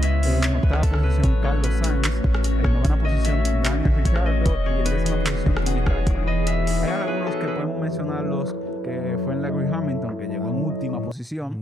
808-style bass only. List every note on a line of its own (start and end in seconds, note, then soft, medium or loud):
0.00 0.59 C#2 loud
0.63 0.82 C#2 loud
0.83 1.22 C#2 loud
1.24 2.20 A1 loud
2.24 2.63 A1 loud
2.64 2.84 A1 loud
2.85 3.81 A1 loud
3.85 4.05 A1 loud
4.05 4.44 A1 loud
4.46 5.42 E1 loud
5.46 5.85 E1 loud
5.86 6.06 E1 loud
6.07 6.84 E1 loud